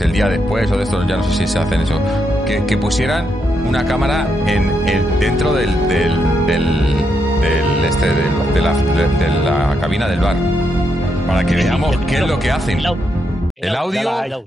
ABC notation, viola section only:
X:1
M:6/8
L:1/8
Q:3/8=71
K:G#m
V:1 name="Viola section"
[B,G]6- | [B,G]6 | [G,G]6- | [G,G]6 |
[G,G]6- | [G,G]6 | [_A,=F]6- | [_A,=F]4- [A,F] z |]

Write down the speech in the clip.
El día después o de estos, ya no sé si se hacen eso, que, que pusieran una cámara en, en dentro del, del, del, del este del, de, la, de la cabina del bar para que veamos qué es lo que hacen. El audio.